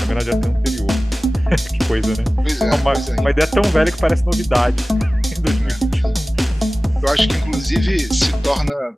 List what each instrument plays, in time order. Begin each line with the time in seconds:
0.09 sub bass A1, synth arpeggio sound C4
0.20 open hi-hat
0.32 sub bass A1, synth arpeggio sound A3, closed hi-hat
0.43 kick, closed hi-hat
0.55 sub bass A1
0.66 synth arpeggio sound C4, open hi-hat
0.78 sub bass A1, closed hi-hat
0.89 synth arpeggio sound A3, kick, snare, closed hi-hat
1.01 sub bass A1
1.12 snare, open hi-hat
1.23 sub bass A1, synth arpeggio sound C4, closed hi-hat
1.35 kick, closed hi-hat
1.46 sub bass A1, synth arpeggio sound A3
1.58 open hi-hat
1.69 sub bass A1, closed hi-hat
1.80 synth arpeggio sound C4, kick, snare, closed hi-hat
1.92 sub bass A1
2.03 synth arpeggio sound A3, open hi-hat
2.15 sub bass A1, closed hi-hat
2.26 kick, closed hi-hat
2.38 sub bass A1, synth arpeggio sound C4
2.49 open hi-hat
2.61 sub bass A1, synth arpeggio sound A3, closed hi-hat
2.72 kick, snare, closed hi-hat
2.84 sub bass A1
2.95 synth arpeggio sound C4, open hi-hat
3.07 sub bass A1, closed hi-hat
3.18 synth arpeggio sound A3, kick, closed hi-hat
3.30 sub bass A1
3.41 open hi-hat
3.52 sub bass A1, synth arpeggio sound C4, closed hi-hat
3.64 kick, snare, closed hi-hat
3.75 sub bass A1, synth arpeggio sound A3
3.87 open hi-hat
3.98 sub bass A1, closed hi-hat
4.09 synth arpeggio sound C4, kick, closed hi-hat
4.21 sub bass A1
4.32 synth arpeggio sound A3, open hi-hat
4.44 sub bass A1, closed hi-hat
4.55 kick, snare, closed hi-hat
4.67 sub bass A1, synth arpeggio sound C4
4.78 snare, open hi-hat
4.90 sub bass A1, synth arpeggio sound A3, closed hi-hat
5.01 kick, closed hi-hat
5.13 sub bass A1
5.24 synth arpeggio sound C4, open hi-hat
5.36 sub bass A1, closed hi-hat
5.47 synth arpeggio sound A3, kick, snare, closed hi-hat
5.59 sub bass A1
5.70 open hi-hat
5.81 sub bass A1, synth arpeggio sound C4, closed hi-hat
5.93 kick, closed hi-hat
6.04 sub bass A1, synth arpeggio sound A3
6.16 open hi-hat, mid tom
6.27 sub bass A1, closed hi-hat
6.38 synth arpeggio sound C4, kick, snare, closed hi-hat
6.50 sub bass A1, mid tom
6.61 synth arpeggio sound A3, open hi-hat
6.73 sub bass A1, closed hi-hat
6.84 kick, closed hi-hat, mid tom
6.96 sub bass A1, synth arpeggio sound C4
7.07 open hi-hat
7.19 sub bass A1, synth arpeggio sound A3, closed hi-hat, mid tom
7.30 kick, snare, closed hi-hat
7.42 sub bass A1
7.53 synth arpeggio sound C4, open hi-hat, mid tom
7.65 sub bass A1, closed hi-hat
7.76 synth arpeggio sound A3, kick, closed hi-hat
7.88 sub bass A1, mid tom
7.99 open hi-hat
8.10 sub bass A1, synth arpeggio sound C4, closed hi-hat
8.22 kick, snare, closed hi-hat, mid tom
8.33 sub bass A1, synth arpeggio sound A3
8.44 snare, open hi-hat
8.56 sub bass A1, closed hi-hat, mid tom